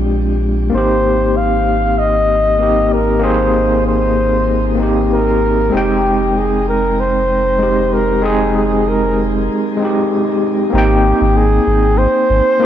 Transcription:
Already playing: sub bass A#1, tine electric piano G#3 C4 D4 G4
0.70 sub bass G#1, tine electric piano A#3 C4
0.75 tine electric piano D#4 G4, flugelhorn C5
1.37 flugelhorn F5
1.99 flugelhorn D#5
2.59 tine electric piano A#3 C4 D#4 G4
2.93 flugelhorn A#4
3.20 tine electric piano A#3 C4 D#4 G#4
3.24 flugelhorn C5
3.87 flugelhorn C5
4.75 tine electric piano A#3 C4
4.80 tine electric piano D#4 G4
5.13 flugelhorn A#4
5.69 tine electric piano G#3 C4
5.74 sub bass F1, tine electric piano D#4 G5, flugelhorn G4
6.38 flugelhorn G#4
6.69 flugelhorn A#4
7.00 flugelhorn C5
7.59 tine electric piano G#3 C4 D#4
7.63 tine electric piano G4
7.94 flugelhorn A#4
8.22 tine electric piano G#3 C4 D#4 G#4
8.26 flugelhorn G#4
8.57 flugelhorn G#4
8.89 flugelhorn A#4
9.77 tine electric piano G#3 C4
9.82 tine electric piano D#4 G4
10.70 sub bass G#1, tine electric piano A#3 C4
10.74 tine electric piano D#4 G5, flugelhorn G4
11.21 sub bass G#1
11.37 flugelhorn G#4
11.67 sub bass G#1
11.98 flugelhorn C5
12.30 sub bass G#1
12.60 tine electric piano A#3 C4

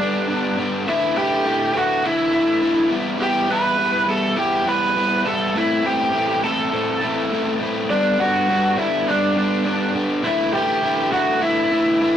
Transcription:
Already playing: lead electric guitar D4 D5
0.00 overdriven electric guitar G2 D3 G3 B3 D4
0.28 overdriven electric guitar G2 D3 G3 B3 D4
0.57 overdriven electric guitar G2 D3 G3 B3 D4
0.87 overdriven electric guitar D3 E3 A3 E4, lead electric guitar E4 E5
1.16 overdriven electric guitar D3 E3 A3 E4, lead electric guitar G4 G5
1.45 overdriven electric guitar D3 E3 A3 E4
1.74 overdriven electric guitar D3 E3 A3 E4, lead electric guitar F#4
1.78 lead electric guitar F#5
2.04 overdriven electric guitar D3 E3 A3 E4, lead electric guitar E4 E5
2.33 overdriven electric guitar D3 E3 A3 E4
2.62 overdriven electric guitar D3 E3 A3 E4
2.90 overdriven electric guitar E3 G3 B3 E4
3.18 overdriven electric guitar E3 G3 B3 E4, lead electric guitar G4
3.23 lead electric guitar G5
3.48 overdriven electric guitar E3 G3 B3 E4, lead electric guitar B4
3.53 lead electric guitar B5
3.77 overdriven electric guitar E3 G3 B3 E4
4.07 overdriven electric guitar E3 G3 B3 E4, lead electric guitar A4
4.11 lead electric guitar A5
4.36 overdriven electric guitar E3 G3 B3 E4, lead electric guitar G4 G5
4.66 overdriven electric guitar E3 G3 B3 E4, lead electric guitar B4 B5
4.96 overdriven electric guitar E3 G3 B3 E4
5.25 overdriven electric guitar E3 G3 B3 E4, lead electric guitar A4 A5
5.54 overdriven electric guitar A2 E3 A3 C4 E4, lead electric guitar E4 E5
5.84 overdriven electric guitar A2 E3 A3 C4 E4, lead electric guitar G4 G5
6.12 overdriven electric guitar A2 E3 A3 C4 E4
6.42 overdriven electric guitar A2 E3 A3 C4 E4, lead electric guitar A4 A5
6.72 overdriven electric guitar A2 E3 A3 C4 E4
7.01 overdriven electric guitar A2 E3 A3 C4 E4
7.31 overdriven electric guitar A2 E3 A3 C4 E4
7.61 overdriven electric guitar A2 E3 A3 C4 E4
7.90 overdriven electric guitar G2 D3 G3 B3 D4, lead electric guitar D4 D5
8.19 overdriven electric guitar G2 D3 G3 B3 D4, lead electric guitar F#4 F#5
8.48 overdriven electric guitar G2 D3 G3 B3 D4
8.78 overdriven electric guitar G2 D3 G3 B3 D4, lead electric guitar E4 E5
9.07 overdriven electric guitar G2 D3 G3 B3 D4, lead electric guitar D4 D5
9.35 overdriven electric guitar G2 D3 G3 B3 D4
9.65 overdriven electric guitar G2 D3 G3 B3 D4
9.93 overdriven electric guitar G2 D3 G3 B3 D4
10.23 overdriven electric guitar D3 E3 A3 E4, lead electric guitar E4
10.28 lead electric guitar E5
10.53 overdriven electric guitar D3 E3 A3 E4, lead electric guitar G4 G5
10.83 overdriven electric guitar D3 E3 A3 E4
11.12 overdriven electric guitar D3 E3 A3 E4, lead electric guitar F#4 F#5
11.41 overdriven electric guitar D3 E3 A3 E4, lead electric guitar E4 E5
11.71 overdriven electric guitar D3 E3 A3 E4
12.01 overdriven electric guitar D3 E3 A3 E4

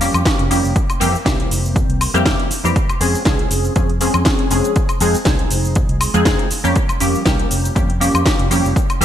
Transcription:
0.00 analog polysynth F3 G3 A#3 C#4 G4, open hi-hat, shaker
0.14 fingered electric bass F2, high woodblock, shaker
0.25 analog polysynth F3 G3 A#3 C#4 G4, kick, snare, closed hi-hat, shaker
0.39 fingered electric bass F1, closed hi-hat
0.50 fingered electric bass F2, analog polysynth F3 G3 A#3 C#4 G4, open hi-hat, shaker
0.64 fingered electric bass F1, shaker
0.76 kick, closed hi-hat, shaker
0.90 closed hi-hat, high woodblock, shaker
1.00 fingered electric bass F2, analog polysynth E3 G3 A#3 C4 G4, open hi-hat, shaker
1.14 muted fingered electric bass stroke, shaker
1.25 fingered electric bass C2, analog polysynth E3 G3 A#3 C4 G4, kick, snare, closed hi-hat, shaker
1.40 closed hi-hat
1.51 fingered electric bass F1, open hi-hat, shaker
1.65 shaker
1.76 kick, closed hi-hat, shaker
1.89 fingered electric bass C2, closed hi-hat
2.01 open hi-hat, high woodblock, shaker
2.14 fingered electric bass F2, analog polysynth E3 G3 A#3 C4 G4, closed hi-hat, shaker
2.25 fingered electric bass F1, analog polysynth E3 G3 A#3 C4 G4, kick, snare, closed hi-hat, shaker
2.40 closed hi-hat
2.51 muted fingered electric bass stroke, open hi-hat, shaker
2.64 fingered electric bass F2, analog polysynth E3 G3 A#3 C4 G4, shaker
2.76 kick, closed hi-hat, shaker
2.89 muted fingered electric bass stroke, closed hi-hat, high woodblock, shaker
3.00 fingered electric bass F2, analog polysynth F3 G#3 C4 C#4 G#4, open hi-hat, shaker
3.14 muted fingered electric bass stroke, shaker
3.25 fingered electric bass C2, analog polysynth F3 G#3 C4 C#4 G#4, kick, snare, closed hi-hat, shaker
3.39 closed hi-hat
3.51 fingered electric bass F1, open hi-hat, shaker
3.65 shaker
3.76 fingered electric bass F2, analog polysynth F3 G#3 C4 C#4 G#4, kick, closed hi-hat, shaker
3.90 closed hi-hat
4.00 analog polysynth F3 G#3 C4 C#4 G#4, open hi-hat, shaker
4.14 fingered electric bass F2, high woodblock, shaker
4.25 analog polysynth F3 G#3 C4 C#4 G#4, kick, snare, closed hi-hat, shaker
4.39 closed hi-hat
4.51 fingered electric bass F1, analog polysynth F3 G#3 C4 C#4 G#4, open hi-hat, shaker
4.64 closed hi-hat, shaker
4.76 kick, closed hi-hat, shaker
4.89 closed hi-hat, high woodblock, shaker
5.00 fingered electric bass F2, analog polysynth F3 G#3 C4 D#4 G#4, open hi-hat, shaker
5.14 muted fingered electric bass stroke, shaker
5.25 fingered electric bass C2, analog polysynth F3 G#3 C4 D#4 G#4, kick, snare, closed hi-hat, shaker
5.39 closed hi-hat
5.51 fingered electric bass F1, open hi-hat, shaker
5.65 shaker
5.75 kick, closed hi-hat, shaker
5.89 fingered electric bass C2, closed hi-hat
6.01 open hi-hat, high woodblock, shaker
6.14 fingered electric bass F2, analog polysynth F3 G#3 C4 D#4 G#4, closed hi-hat, shaker
6.25 fingered electric bass F1, analog polysynth F3 G#3 C4 D#4 G#4, kick, snare, closed hi-hat, shaker
6.39 closed hi-hat
6.51 muted fingered electric bass stroke, open hi-hat, shaker
6.64 fingered electric bass F2, analog polysynth F3 G3 A#3 C#4 G4, shaker
6.76 kick, closed hi-hat, shaker
6.89 muted fingered electric bass stroke, closed hi-hat, high woodblock, shaker
7.00 fingered electric bass F2, analog polysynth F3 G3 A#3 C#4 G4, open hi-hat, shaker
7.14 muted fingered electric bass stroke, shaker
7.25 fingered electric bass C2, analog polysynth F3 G3 A#3 C#4 G4, kick, snare, closed hi-hat, shaker
7.39 closed hi-hat
7.51 fingered electric bass F1, open hi-hat, shaker
7.65 shaker
7.75 fingered electric bass F2, analog polysynth F3 G3 A#3 C#4 G4, kick, closed hi-hat, shaker
7.90 closed hi-hat
8.00 analog polysynth F3 G3 A#3 C#4 G4, open hi-hat, shaker
8.14 fingered electric bass F2, closed hi-hat, high woodblock, shaker
8.25 analog polysynth F3 G3 A#3 C#4 G4, kick, snare, closed hi-hat, shaker
8.39 fingered electric bass F1, closed hi-hat
8.50 fingered electric bass F2, analog polysynth F3 G3 A#3 C#4 G4, open hi-hat, shaker
8.64 fingered electric bass F1, shaker
8.76 kick, closed hi-hat, shaker
8.90 closed hi-hat, high woodblock, shaker
9.01 fingered electric bass F2, analog polysynth E3 G3 A#3 C4 G4, open hi-hat

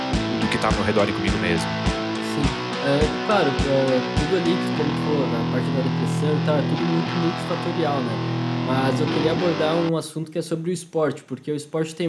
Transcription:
Already playing: distorted electric guitar C3 G3 C4
0.12 distorted electric guitar A2 E3 A3, kick, snare, ride
0.42 distorted electric guitar A2 E3 A3, ride
0.70 distorted electric guitar A2 E3 A3, kick, snare, ride
0.99 distorted electric guitar A2 E3 A3, ride
1.27 distorted electric guitar A2 E3 A3, kick, snare, ride
1.56 distorted electric guitar A2 E3 A3, ride
1.85 distorted electric guitar A2 E3 A3, kick, snare, ride
2.15 distorted electric guitar A2 E3 A3, ride
2.42 distorted electric guitar B2 F#3 B3, kick, snare, ride
2.73 distorted electric guitar B2 F#3 B3, ride
3.01 distorted electric guitar B2 F#3 B3, kick, snare, ride
3.30 distorted electric guitar B2 F#3 B3, ride
3.58 distorted electric guitar B2 F#3 B3, kick, snare, ride
3.87 distorted electric guitar B2 F#3 B3, ride
4.16 distorted electric guitar B2 F#3 B3, kick, snare, ride
4.45 distorted electric guitar B2 F#3 B3, ride
4.73 distorted electric guitar E2 B2
4.77 distorted electric guitar E3
6.76 distorted electric guitar B2 E3
6.80 distorted electric guitar E2
7.04 distorted electric guitar E2 B2
7.09 distorted electric guitar E3
9.07 distorted electric guitar B2 E3
9.12 distorted electric guitar E2
9.36 distorted electric guitar G2 D3
9.40 distorted electric guitar G3

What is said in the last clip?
tudo que tá ao meu redor e comigo mesmo. Sim, é, claro, é, tudo ali, como tu falou, da parte da depressão e tal, é tudo muito multifatorial, né? Mas eu queria abordar um assunto que é sobre o esporte, porque o esporte tem